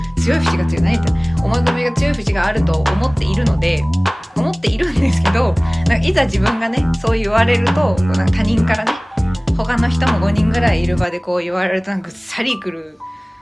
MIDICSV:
0, 0, Header, 1, 3, 480
1, 0, Start_track
1, 0, Tempo, 600000
1, 1818, Time_signature, 4, 2, 24, 8
1, 8834, End_track
2, 0, Start_track
2, 0, Title_t, "Fretless electric bass"
2, 0, Program_c, 0, 35
2, 135, Note_on_c, 0, 40, 96
2, 589, Note_off_c, 0, 40, 0
2, 618, Note_on_c, 0, 40, 79
2, 1094, Note_on_c, 0, 35, 93
2, 1106, Note_off_c, 0, 40, 0
2, 1210, Note_off_c, 0, 35, 0
2, 1236, Note_on_c, 0, 40, 76
2, 1322, Note_off_c, 0, 40, 0
2, 1577, Note_on_c, 0, 40, 93
2, 1692, Note_off_c, 0, 40, 0
2, 2060, Note_on_c, 0, 38, 100
2, 2512, Note_off_c, 0, 38, 0
2, 2536, Note_on_c, 0, 38, 84
2, 3150, Note_off_c, 0, 38, 0
2, 3150, Note_on_c, 0, 42, 102
2, 3239, Note_off_c, 0, 42, 0
2, 3974, Note_on_c, 0, 40, 100
2, 4429, Note_off_c, 0, 40, 0
2, 4455, Note_on_c, 0, 40, 84
2, 4934, Note_off_c, 0, 40, 0
2, 4934, Note_on_c, 0, 35, 97
2, 5050, Note_off_c, 0, 35, 0
2, 5071, Note_on_c, 0, 35, 73
2, 5159, Note_off_c, 0, 35, 0
2, 5419, Note_on_c, 0, 40, 97
2, 5533, Note_off_c, 0, 40, 0
2, 5897, Note_on_c, 0, 42, 102
2, 6350, Note_off_c, 0, 42, 0
2, 6377, Note_on_c, 0, 42, 84
2, 6830, Note_off_c, 0, 42, 0
2, 6857, Note_on_c, 0, 40, 102
2, 6971, Note_off_c, 0, 40, 0
2, 7341, Note_on_c, 0, 42, 86
2, 7453, Note_off_c, 0, 42, 0
2, 7820, Note_on_c, 0, 40, 101
2, 8272, Note_off_c, 0, 40, 0
2, 8299, Note_on_c, 0, 40, 79
2, 8775, Note_on_c, 0, 35, 93
2, 8787, Note_off_c, 0, 40, 0
2, 8834, Note_off_c, 0, 35, 0
2, 8834, End_track
3, 0, Start_track
3, 0, Title_t, "Drums"
3, 32, Note_on_c, 9, 42, 30
3, 112, Note_off_c, 9, 42, 0
3, 138, Note_on_c, 9, 82, 73
3, 218, Note_off_c, 9, 82, 0
3, 272, Note_on_c, 9, 42, 43
3, 276, Note_on_c, 9, 82, 31
3, 352, Note_off_c, 9, 42, 0
3, 356, Note_off_c, 9, 82, 0
3, 375, Note_on_c, 9, 39, 96
3, 375, Note_on_c, 9, 42, 57
3, 379, Note_on_c, 9, 82, 40
3, 455, Note_off_c, 9, 39, 0
3, 455, Note_off_c, 9, 42, 0
3, 459, Note_off_c, 9, 82, 0
3, 616, Note_on_c, 9, 64, 79
3, 618, Note_on_c, 9, 36, 55
3, 620, Note_on_c, 9, 82, 76
3, 696, Note_off_c, 9, 64, 0
3, 698, Note_off_c, 9, 36, 0
3, 700, Note_off_c, 9, 82, 0
3, 754, Note_on_c, 9, 42, 47
3, 758, Note_on_c, 9, 82, 32
3, 834, Note_off_c, 9, 42, 0
3, 838, Note_off_c, 9, 82, 0
3, 858, Note_on_c, 9, 36, 108
3, 858, Note_on_c, 9, 42, 59
3, 862, Note_on_c, 9, 82, 45
3, 938, Note_off_c, 9, 36, 0
3, 938, Note_off_c, 9, 42, 0
3, 942, Note_off_c, 9, 82, 0
3, 994, Note_on_c, 9, 42, 33
3, 998, Note_on_c, 9, 82, 30
3, 1074, Note_off_c, 9, 42, 0
3, 1078, Note_off_c, 9, 82, 0
3, 1100, Note_on_c, 9, 82, 75
3, 1180, Note_off_c, 9, 82, 0
3, 1233, Note_on_c, 9, 42, 47
3, 1237, Note_on_c, 9, 82, 31
3, 1313, Note_off_c, 9, 42, 0
3, 1317, Note_off_c, 9, 82, 0
3, 1339, Note_on_c, 9, 39, 102
3, 1339, Note_on_c, 9, 42, 57
3, 1339, Note_on_c, 9, 64, 85
3, 1343, Note_on_c, 9, 82, 44
3, 1419, Note_off_c, 9, 39, 0
3, 1419, Note_off_c, 9, 42, 0
3, 1419, Note_off_c, 9, 64, 0
3, 1423, Note_off_c, 9, 82, 0
3, 1578, Note_on_c, 9, 36, 100
3, 1582, Note_on_c, 9, 82, 76
3, 1658, Note_off_c, 9, 36, 0
3, 1662, Note_off_c, 9, 82, 0
3, 1713, Note_on_c, 9, 42, 46
3, 1717, Note_on_c, 9, 82, 31
3, 1793, Note_off_c, 9, 42, 0
3, 1797, Note_off_c, 9, 82, 0
3, 1818, Note_on_c, 9, 36, 114
3, 1818, Note_on_c, 9, 42, 59
3, 1822, Note_on_c, 9, 82, 45
3, 1898, Note_off_c, 9, 36, 0
3, 1898, Note_off_c, 9, 42, 0
3, 1902, Note_off_c, 9, 82, 0
3, 1952, Note_on_c, 9, 42, 32
3, 1956, Note_on_c, 9, 82, 28
3, 2032, Note_off_c, 9, 42, 0
3, 2036, Note_off_c, 9, 82, 0
3, 2054, Note_on_c, 9, 64, 84
3, 2058, Note_on_c, 9, 82, 74
3, 2134, Note_off_c, 9, 64, 0
3, 2138, Note_off_c, 9, 82, 0
3, 2191, Note_on_c, 9, 42, 44
3, 2195, Note_on_c, 9, 82, 31
3, 2271, Note_off_c, 9, 42, 0
3, 2275, Note_off_c, 9, 82, 0
3, 2293, Note_on_c, 9, 39, 99
3, 2293, Note_on_c, 9, 42, 59
3, 2298, Note_on_c, 9, 82, 41
3, 2373, Note_off_c, 9, 39, 0
3, 2373, Note_off_c, 9, 42, 0
3, 2378, Note_off_c, 9, 82, 0
3, 2431, Note_on_c, 9, 42, 36
3, 2511, Note_off_c, 9, 42, 0
3, 2536, Note_on_c, 9, 36, 58
3, 2539, Note_on_c, 9, 82, 79
3, 2616, Note_off_c, 9, 36, 0
3, 2619, Note_off_c, 9, 82, 0
3, 2670, Note_on_c, 9, 42, 46
3, 2675, Note_on_c, 9, 82, 33
3, 2750, Note_off_c, 9, 42, 0
3, 2755, Note_off_c, 9, 82, 0
3, 2772, Note_on_c, 9, 42, 59
3, 2772, Note_on_c, 9, 64, 83
3, 2776, Note_on_c, 9, 36, 106
3, 2776, Note_on_c, 9, 82, 44
3, 2852, Note_off_c, 9, 42, 0
3, 2852, Note_off_c, 9, 64, 0
3, 2856, Note_off_c, 9, 36, 0
3, 2856, Note_off_c, 9, 82, 0
3, 2907, Note_on_c, 9, 42, 33
3, 2911, Note_on_c, 9, 82, 31
3, 2987, Note_off_c, 9, 42, 0
3, 2991, Note_off_c, 9, 82, 0
3, 3015, Note_on_c, 9, 82, 74
3, 3095, Note_off_c, 9, 82, 0
3, 3148, Note_on_c, 9, 42, 49
3, 3152, Note_on_c, 9, 82, 32
3, 3228, Note_off_c, 9, 42, 0
3, 3232, Note_off_c, 9, 82, 0
3, 3252, Note_on_c, 9, 39, 101
3, 3252, Note_on_c, 9, 42, 57
3, 3256, Note_on_c, 9, 82, 44
3, 3332, Note_off_c, 9, 39, 0
3, 3332, Note_off_c, 9, 42, 0
3, 3336, Note_off_c, 9, 82, 0
3, 3388, Note_on_c, 9, 42, 33
3, 3392, Note_on_c, 9, 82, 32
3, 3468, Note_off_c, 9, 42, 0
3, 3472, Note_off_c, 9, 82, 0
3, 3491, Note_on_c, 9, 64, 79
3, 3495, Note_on_c, 9, 82, 71
3, 3571, Note_off_c, 9, 64, 0
3, 3575, Note_off_c, 9, 82, 0
3, 3628, Note_on_c, 9, 42, 46
3, 3632, Note_on_c, 9, 82, 31
3, 3708, Note_off_c, 9, 42, 0
3, 3712, Note_off_c, 9, 82, 0
3, 3730, Note_on_c, 9, 42, 59
3, 3734, Note_on_c, 9, 82, 45
3, 3735, Note_on_c, 9, 36, 115
3, 3810, Note_off_c, 9, 42, 0
3, 3814, Note_off_c, 9, 82, 0
3, 3815, Note_off_c, 9, 36, 0
3, 3867, Note_on_c, 9, 42, 31
3, 3947, Note_off_c, 9, 42, 0
3, 3968, Note_on_c, 9, 64, 79
3, 3973, Note_on_c, 9, 82, 79
3, 4048, Note_off_c, 9, 64, 0
3, 4053, Note_off_c, 9, 82, 0
3, 4105, Note_on_c, 9, 42, 45
3, 4109, Note_on_c, 9, 82, 32
3, 4185, Note_off_c, 9, 42, 0
3, 4189, Note_off_c, 9, 82, 0
3, 4211, Note_on_c, 9, 39, 102
3, 4211, Note_on_c, 9, 42, 59
3, 4215, Note_on_c, 9, 82, 41
3, 4291, Note_off_c, 9, 39, 0
3, 4291, Note_off_c, 9, 42, 0
3, 4295, Note_off_c, 9, 82, 0
3, 4454, Note_on_c, 9, 82, 79
3, 4456, Note_on_c, 9, 36, 58
3, 4534, Note_off_c, 9, 82, 0
3, 4536, Note_off_c, 9, 36, 0
3, 4587, Note_on_c, 9, 42, 50
3, 4591, Note_on_c, 9, 82, 35
3, 4667, Note_off_c, 9, 42, 0
3, 4671, Note_off_c, 9, 82, 0
3, 4690, Note_on_c, 9, 42, 57
3, 4690, Note_on_c, 9, 64, 85
3, 4694, Note_on_c, 9, 82, 43
3, 4696, Note_on_c, 9, 36, 110
3, 4770, Note_off_c, 9, 42, 0
3, 4770, Note_off_c, 9, 64, 0
3, 4774, Note_off_c, 9, 82, 0
3, 4776, Note_off_c, 9, 36, 0
3, 4827, Note_on_c, 9, 42, 32
3, 4831, Note_on_c, 9, 82, 31
3, 4907, Note_off_c, 9, 42, 0
3, 4911, Note_off_c, 9, 82, 0
3, 4938, Note_on_c, 9, 82, 78
3, 5018, Note_off_c, 9, 82, 0
3, 5069, Note_on_c, 9, 42, 47
3, 5073, Note_on_c, 9, 82, 34
3, 5149, Note_off_c, 9, 42, 0
3, 5153, Note_off_c, 9, 82, 0
3, 5173, Note_on_c, 9, 39, 105
3, 5173, Note_on_c, 9, 42, 61
3, 5177, Note_on_c, 9, 82, 43
3, 5253, Note_off_c, 9, 39, 0
3, 5253, Note_off_c, 9, 42, 0
3, 5257, Note_off_c, 9, 82, 0
3, 5413, Note_on_c, 9, 64, 75
3, 5417, Note_on_c, 9, 82, 74
3, 5418, Note_on_c, 9, 36, 97
3, 5493, Note_off_c, 9, 64, 0
3, 5497, Note_off_c, 9, 82, 0
3, 5498, Note_off_c, 9, 36, 0
3, 5552, Note_on_c, 9, 42, 46
3, 5556, Note_on_c, 9, 82, 34
3, 5632, Note_off_c, 9, 42, 0
3, 5636, Note_off_c, 9, 82, 0
3, 5655, Note_on_c, 9, 42, 58
3, 5658, Note_on_c, 9, 36, 125
3, 5659, Note_on_c, 9, 82, 47
3, 5735, Note_off_c, 9, 42, 0
3, 5738, Note_off_c, 9, 36, 0
3, 5739, Note_off_c, 9, 82, 0
3, 5794, Note_on_c, 9, 42, 30
3, 5874, Note_off_c, 9, 42, 0
3, 5902, Note_on_c, 9, 82, 76
3, 5982, Note_off_c, 9, 82, 0
3, 6036, Note_on_c, 9, 42, 43
3, 6040, Note_on_c, 9, 82, 34
3, 6116, Note_off_c, 9, 42, 0
3, 6120, Note_off_c, 9, 82, 0
3, 6138, Note_on_c, 9, 39, 105
3, 6138, Note_on_c, 9, 42, 59
3, 6138, Note_on_c, 9, 64, 75
3, 6142, Note_on_c, 9, 82, 44
3, 6218, Note_off_c, 9, 39, 0
3, 6218, Note_off_c, 9, 42, 0
3, 6218, Note_off_c, 9, 64, 0
3, 6222, Note_off_c, 9, 82, 0
3, 6382, Note_on_c, 9, 82, 80
3, 6462, Note_off_c, 9, 82, 0
3, 6515, Note_on_c, 9, 42, 46
3, 6519, Note_on_c, 9, 82, 35
3, 6595, Note_off_c, 9, 42, 0
3, 6599, Note_off_c, 9, 82, 0
3, 6619, Note_on_c, 9, 36, 121
3, 6621, Note_on_c, 9, 42, 60
3, 6625, Note_on_c, 9, 82, 46
3, 6699, Note_off_c, 9, 36, 0
3, 6701, Note_off_c, 9, 42, 0
3, 6705, Note_off_c, 9, 82, 0
3, 6757, Note_on_c, 9, 42, 31
3, 6761, Note_on_c, 9, 82, 33
3, 6837, Note_off_c, 9, 42, 0
3, 6841, Note_off_c, 9, 82, 0
3, 6859, Note_on_c, 9, 64, 74
3, 6863, Note_on_c, 9, 82, 79
3, 6939, Note_off_c, 9, 64, 0
3, 6943, Note_off_c, 9, 82, 0
3, 6997, Note_on_c, 9, 42, 47
3, 7001, Note_on_c, 9, 82, 35
3, 7077, Note_off_c, 9, 42, 0
3, 7081, Note_off_c, 9, 82, 0
3, 7101, Note_on_c, 9, 39, 109
3, 7101, Note_on_c, 9, 42, 57
3, 7105, Note_on_c, 9, 82, 44
3, 7181, Note_off_c, 9, 39, 0
3, 7181, Note_off_c, 9, 42, 0
3, 7185, Note_off_c, 9, 82, 0
3, 7339, Note_on_c, 9, 36, 99
3, 7346, Note_on_c, 9, 82, 80
3, 7419, Note_off_c, 9, 36, 0
3, 7426, Note_off_c, 9, 82, 0
3, 7477, Note_on_c, 9, 42, 46
3, 7481, Note_on_c, 9, 82, 36
3, 7557, Note_off_c, 9, 42, 0
3, 7561, Note_off_c, 9, 82, 0
3, 7579, Note_on_c, 9, 36, 127
3, 7581, Note_on_c, 9, 42, 57
3, 7581, Note_on_c, 9, 64, 73
3, 7585, Note_on_c, 9, 82, 49
3, 7659, Note_off_c, 9, 36, 0
3, 7661, Note_off_c, 9, 42, 0
3, 7661, Note_off_c, 9, 64, 0
3, 7665, Note_off_c, 9, 82, 0
3, 7716, Note_on_c, 9, 42, 29
3, 7796, Note_off_c, 9, 42, 0
3, 7823, Note_on_c, 9, 82, 80
3, 7903, Note_off_c, 9, 82, 0
3, 7955, Note_on_c, 9, 42, 44
3, 7959, Note_on_c, 9, 82, 34
3, 8035, Note_off_c, 9, 42, 0
3, 8039, Note_off_c, 9, 82, 0
3, 8058, Note_on_c, 9, 39, 105
3, 8058, Note_on_c, 9, 42, 55
3, 8063, Note_on_c, 9, 82, 46
3, 8138, Note_off_c, 9, 39, 0
3, 8138, Note_off_c, 9, 42, 0
3, 8143, Note_off_c, 9, 82, 0
3, 8299, Note_on_c, 9, 36, 63
3, 8300, Note_on_c, 9, 64, 75
3, 8304, Note_on_c, 9, 82, 82
3, 8379, Note_off_c, 9, 36, 0
3, 8380, Note_off_c, 9, 64, 0
3, 8384, Note_off_c, 9, 82, 0
3, 8434, Note_on_c, 9, 42, 46
3, 8438, Note_on_c, 9, 82, 35
3, 8514, Note_off_c, 9, 42, 0
3, 8518, Note_off_c, 9, 82, 0
3, 8538, Note_on_c, 9, 36, 127
3, 8538, Note_on_c, 9, 42, 53
3, 8542, Note_on_c, 9, 82, 48
3, 8618, Note_off_c, 9, 36, 0
3, 8618, Note_off_c, 9, 42, 0
3, 8622, Note_off_c, 9, 82, 0
3, 8675, Note_on_c, 9, 42, 32
3, 8679, Note_on_c, 9, 82, 33
3, 8755, Note_off_c, 9, 42, 0
3, 8759, Note_off_c, 9, 82, 0
3, 8781, Note_on_c, 9, 82, 83
3, 8834, Note_off_c, 9, 82, 0
3, 8834, End_track
0, 0, End_of_file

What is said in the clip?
強い節が強い。何言ってんの？思い込みが強い節があると思っているので、思っているんですけど、なんかいざ自分がね、そう言われると、なんか他人からね、他の人も5人ぐらいいる場でこう言われるとぐっさりくる。